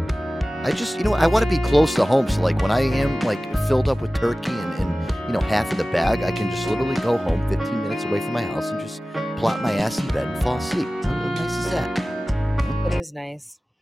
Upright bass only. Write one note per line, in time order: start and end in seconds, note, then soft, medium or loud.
0.10 0.62 D#2 loud
1.04 1.81 A#1 medium
2.29 3.07 G#1 loud
3.54 4.31 G#1 medium
4.79 5.05 E2 medium
5.10 5.62 D#2 loud
6.03 6.81 A#1 medium
7.29 7.55 G#1 loud
10.10 10.62 D#2 loud
11.04 11.81 A#1 medium
12.29 13.00 G#1 loud